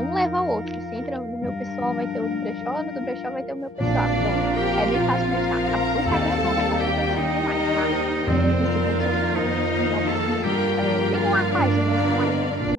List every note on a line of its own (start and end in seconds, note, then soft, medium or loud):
0.00 1.38 F2 soft
0.00 0.10 F3 soft
0.00 0.49 D#4 soft
0.00 1.08 D#4 medium
0.00 1.08 A#4 soft
0.00 3.43 F5 medium
0.25 0.87 A#4 soft
0.62 1.26 F4 soft
1.01 1.41 A#4 soft
1.42 3.76 G2 soft
1.42 3.43 D4 soft
1.42 3.43 A#4 soft
1.80 2.46 F3 soft
2.21 2.86 D4 soft
2.61 3.25 A#4 soft
3.01 3.65 F4 soft
3.42 3.81 A#4 soft
3.79 4.81 A#1 medium
3.79 6.01 A#2 medium
3.79 4.91 A#2 medium
3.79 7.13 C4 medium
3.79 4.53 D4 loud
3.79 4.59 D4 medium
3.79 6.03 F4 medium
3.79 4.52 D5 medium
3.79 7.18 F5 medium
4.17 5.29 F3 medium
4.17 4.79 F3 medium
4.17 5.29 A#4 medium
4.17 5.30 C5 medium
4.17 5.30 F5 medium
4.56 4.95 G4 loud
4.56 4.97 G4 medium
4.56 5.17 A#4 medium
4.56 4.94 G5 medium
4.94 5.92 A#1 medium
4.94 5.54 F4 medium
4.94 5.70 F4 medium
4.94 5.69 F4 medium
4.94 5.69 F5 medium
5.31 6.04 F3 medium
5.31 6.04 A#4 medium
5.31 5.91 C5 soft
5.31 6.04 C5 medium
5.31 6.05 F5 medium
5.69 6.06 F4 medium
5.69 6.05 A#4 medium
5.69 6.06 A#4 medium
5.69 6.06 A#5 medium
6.05 8.22 D#2 medium
6.05 7.03 D#2 medium
6.05 6.40 D#3 medium
6.05 6.40 A#3 medium
6.05 8.23 G4 medium
6.05 6.82 A4 medium
6.05 6.78 A4 medium
6.05 6.41 D5 medium
6.05 6.41 G5 medium
6.05 6.80 A5 medium
6.42 7.50 D#3 medium
6.42 7.01 G3 medium
6.42 7.50 A#3 medium
6.42 7.51 D5 medium
6.42 7.51 G5 medium
6.79 7.16 G4 medium
6.79 7.38 A#4 medium
6.79 7.17 G5 medium
7.16 8.14 D#2 medium
7.16 10.44 A#3 medium
7.16 8.29 D#4 medium
7.16 8.27 D#4 loud
7.16 7.75 G4 medium
7.16 8.27 D#5 medium
7.16 7.56 G5 medium
7.53 8.25 D#3 medium
7.53 8.12 D#4 medium
7.53 8.25 A#4 medium
7.53 8.25 D5 medium
7.53 7.90 D#5 medium
7.53 8.26 G5 medium
7.91 8.27 G4 medium
7.91 8.29 C5 medium
8.27 9.23 F2 medium
8.27 9.32 F2 medium
8.27 10.40 F2 medium
8.27 8.99 C4 medium
8.27 12.44 F4 medium
8.27 9.00 C5 medium
8.27 9.37 D5 medium
8.62 9.69 D#3 medium
8.62 9.22 F3 medium
8.62 9.69 A#4 medium
8.62 9.70 F5 medium
8.99 9.37 F4 medium
8.99 9.36 F4 medium
8.99 9.58 A#4 medium
8.99 9.36 F5 medium
9.35 10.31 F2 medium
9.35 10.10 D#4 medium
9.35 10.08 D#4 loud
9.35 9.94 F4 medium
9.35 10.16 C5 medium
9.35 10.06 D#5 medium
9.71 10.42 D#3 medium
9.71 10.42 A#3 medium
9.71 10.29 D#5 medium
9.71 10.42 F5 medium
10.07 10.44 F4 medium
10.07 10.44 A4 medium
10.07 10.45 A4 medium
10.07 10.43 A5 medium
10.43 11.40 G2 medium
10.43 12.56 G2 medium
10.43 10.80 D3 medium
10.43 12.44 A#3 medium
10.43 11.17 G4 medium
10.43 11.55 A#4 medium
10.43 10.80 A#4 medium
10.43 10.80 D5 medium
10.43 10.80 F5 medium
10.43 11.16 G5 medium
10.81 11.86 D3 medium
10.81 11.39 F3 medium
10.81 11.86 A#4 medium
10.81 11.86 D5 medium
10.81 11.86 F5 medium
11.15 11.53 F4 medium
11.15 11.52 F4 loud
11.15 11.74 A#4 medium
11.15 11.53 F5 medium
11.52 12.47 G2 medium
11.52 12.32 D4 medium
11.52 12.57 D4 loud
11.52 12.10 F4 medium
11.52 12.58 D5 medium
11.52 11.90 D5 medium
11.88 12.58 D3 medium
11.88 12.58 A#4 medium
11.88 12.46 D5 medium
11.88 12.59 D5 medium
11.88 12.25 F5 medium
11.88 12.59 F5 medium
12.24 12.60 F4 medium
12.24 12.58 D#5 medium
12.59 12.75 A#1 medium
12.59 12.75 A#2 medium
12.59 12.75 C4 medium
12.59 12.75 D4 medium
12.59 12.75 F4 medium
12.59 12.75 D5 medium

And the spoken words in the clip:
Um leva ao outro. Se entra no meu pessoal, vai ter o do Brechó, no do Brechó vai ter o meu pessoal. Então, é bem fácil de me achar. O Instagram é a plataforma que eu utilizo mais, tá? É, Facebook eu não, não costumo. É, tenho lá a página, mas não alimento com